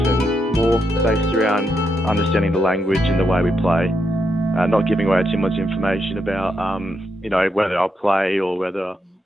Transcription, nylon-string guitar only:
0.00 0.20 B2 medium
0.00 0.21 B3 soft
0.00 0.22 E4 soft
0.00 0.23 G#4 soft
0.22 0.49 B3 medium
0.22 0.49 E4 soft
0.22 0.50 G#4 soft
0.57 0.95 A3 medium
0.95 1.32 A4 soft
0.95 1.32 B4 soft
0.95 1.32 C5 medium
1.33 1.98 A4 soft
1.33 1.98 B4 soft
1.33 1.98 C5 medium
1.70 2.52 E3 medium
2.14 2.53 A4 soft
2.14 2.53 B4 soft
2.14 2.53 C5 soft
2.54 2.88 A4 soft
2.54 2.88 B4 soft
2.54 2.88 C5 soft
2.90 7.32 A2 medium
2.90 7.36 E3 soft
2.97 7.39 A3 soft
2.97 7.42 B3 soft
3.05 7.47 C4 soft

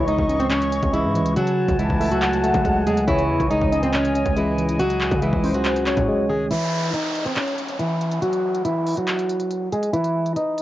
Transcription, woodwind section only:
0.00 1.35 E3 medium
0.00 1.35 D#5 medium
0.00 1.35 C#6 loud
1.37 3.06 F#5 medium
1.37 3.06 G#5 medium
1.37 3.06 A5 loud
3.08 4.62 E3 medium
3.08 6.47 D#5 medium
3.08 6.47 G#5 loud
4.79 6.49 G#4 medium

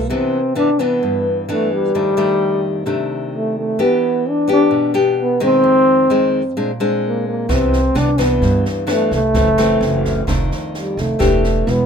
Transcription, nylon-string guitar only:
0.10 1.00 C3 soft
0.10 0.39 E3 medium
0.10 0.39 B3 soft
0.10 0.40 D4 medium
0.55 0.69 E3 medium
0.55 0.69 B3 medium
0.55 0.69 D4 medium
0.79 1.44 E3 medium
0.79 1.45 B3 soft
0.79 1.45 D4 medium
1.03 1.92 G2 soft
1.49 1.93 E3 medium
1.49 1.93 B3 medium
1.49 1.93 D4 medium
1.95 2.85 F2 medium
1.95 2.14 D#3 soft
1.95 2.14 A3 soft
1.95 2.14 D4 medium
2.17 2.83 D#3 medium
2.17 2.83 A3 medium
2.17 2.83 D4 medium
2.86 3.76 C3 soft
2.86 3.75 D#3 soft
2.86 3.75 A3 soft
2.86 3.75 D4 medium
3.79 4.69 E3 medium
3.79 4.25 B3 soft
3.79 4.25 D4 medium
3.79 4.25 G4 medium
4.48 4.91 B3 medium
4.48 4.91 D4 medium
4.48 4.91 G4 medium
4.71 5.61 B2 soft
4.94 5.37 B3 medium
4.94 5.37 D4 medium
4.94 5.37 G4 medium
5.40 6.06 D#3 medium
5.40 6.07 G#3 medium
5.40 6.07 C4 medium
5.64 6.54 F2 soft
6.10 6.41 D#3 soft
6.10 6.42 G#3 medium
6.10 6.42 C4 medium
6.57 7.47 A#2 soft
6.57 6.70 G#3 soft
6.57 6.70 C4 soft
6.57 6.71 D4 medium
6.80 7.46 G#3 medium
6.80 7.46 C4 medium
6.80 7.46 D4 medium
7.49 8.39 C3 soft
7.49 7.79 E3 soft
7.49 7.79 B3 medium
7.49 7.79 D4 medium
7.95 8.09 E3 medium
7.95 8.09 B3 medium
7.95 8.09 D4 medium
8.18 8.84 E3 medium
8.18 8.84 B3 medium
8.18 8.85 D4 medium
8.42 9.32 G2 soft
8.87 9.19 E3 medium
8.87 9.19 B3 medium
8.87 9.19 D4 medium
9.35 10.25 F#2 medium
9.35 9.48 E3 medium
9.35 9.49 A3 medium
9.35 9.49 C4 medium
9.58 10.24 E3 medium
9.58 10.24 A3 medium
9.58 10.24 C4 medium
10.27 11.18 F2 medium
10.27 11.16 D#3 soft
10.27 11.16 A3 soft
10.27 11.17 D4 medium
11.19 11.86 E3 medium
11.19 11.65 A3 soft
11.19 11.66 D4 soft
11.19 11.66 G4 medium

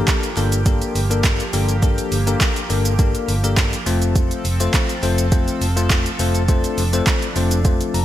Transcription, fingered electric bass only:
0.37 0.81 G1 loud
0.95 1.39 G1 loud
1.53 1.98 G1 medium
2.12 2.34 G1 medium
2.70 3.14 G1 loud
3.28 3.72 G1 loud
3.86 4.31 F1 medium
4.45 4.67 F1 medium
5.03 5.47 F1 loud
5.61 6.05 F1 loud
6.19 6.64 F1 medium
6.78 7.00 F1 medium
7.36 7.80 F1 loud
7.94 8.04 F1 loud

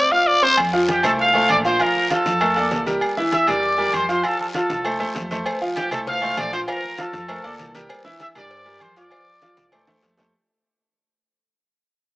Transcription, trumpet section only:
0.90 1.03 G4 loud
0.90 1.03 G5 medium
1.05 1.12 A4 medium
1.05 1.12 A5 medium
1.20 1.48 F5 loud
1.50 1.57 D5 loud
1.50 1.57 D6 medium
1.66 1.80 C5 loud
1.66 1.80 C6 medium
1.81 2.11 A#4 loud
1.81 2.11 A#5 medium
2.12 2.83 A4 loud
2.12 2.84 A5 medium
3.33 3.47 E5 loud
3.33 3.47 E6 medium
3.48 3.94 D5 loud
3.48 3.94 D6 medium
3.94 4.08 C5 loud
3.94 4.08 C6 medium
4.09 4.23 C5 medium
4.09 4.23 C6 medium
4.24 4.38 A4 loud
4.24 4.39 A5 medium
4.39 4.46 A4 medium
4.39 4.47 A5 medium
4.55 4.97 A4 medium
4.55 4.98 A5 medium
5.76 5.91 G4 medium
5.76 5.91 G5 medium
5.92 5.99 A4 medium
5.92 6.00 A5 medium
6.08 6.36 F5 loud
6.38 6.52 D5 loud
6.38 6.52 D6 medium
6.53 6.60 C5 loud
6.53 6.60 C6 medium
6.68 6.97 A#4 loud
6.68 6.97 A#5 medium
6.99 7.75 A4 medium
6.99 7.75 A5 medium
8.21 8.27 E5 loud
8.21 8.28 E6 medium
8.36 8.78 D5 loud
8.36 8.79 D6 medium
8.82 8.97 C5 loud
8.82 8.97 C6 medium
8.97 9.84 D5 loud
8.97 9.84 D6 medium

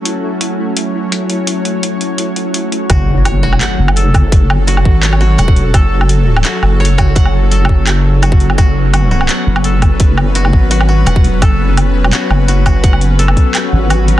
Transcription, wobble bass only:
2.90 3.39 F#1 loud
3.39 3.60 F1 loud
3.79 4.84 F#1 loud
4.85 5.37 G#1 loud
5.38 5.73 E1 loud
5.74 6.44 F#1 loud
6.63 7.68 F#1 medium
7.69 8.56 F#1 loud
8.58 9.28 F#1 loud
9.47 10.52 F#1 loud
10.53 11.05 G#1 loud
11.06 11.40 E1 loud
11.42 11.91 F#1 loud
11.91 12.12 F1 loud
12.30 13.36 F#1 loud
13.73 14.19 G#1 loud

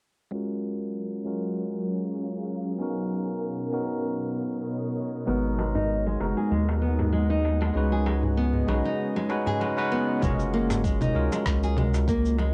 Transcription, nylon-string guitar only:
5.27 5.57 B3 medium
5.58 5.74 G#3 medium
5.75 6.04 D#4 medium
6.06 6.20 G#3 medium
6.37 6.50 G#4 medium
6.51 6.67 G#3 medium
6.82 7.11 B3 medium
7.12 7.29 G#3 medium
7.30 7.59 D#4 medium
7.61 7.74 G#3 medium
7.92 8.05 G#4 medium
8.06 8.22 G#3 medium
8.37 8.67 B3 medium
8.68 8.84 G#3 medium
8.85 9.14 D#4 medium
9.16 9.29 G#3 medium
9.47 9.60 G#4 medium
9.61 9.77 G#3 medium
9.92 10.21 B3 medium
10.22 10.39 G#3 medium
10.54 10.83 A#3 medium
10.84 11.00 G#3 medium
11.01 11.31 D#4 medium
11.32 11.46 G#3 medium
11.63 11.77 G#4 medium
11.77 11.93 G#3 medium
12.08 12.38 A#3 medium
12.39 12.53 G#3 medium

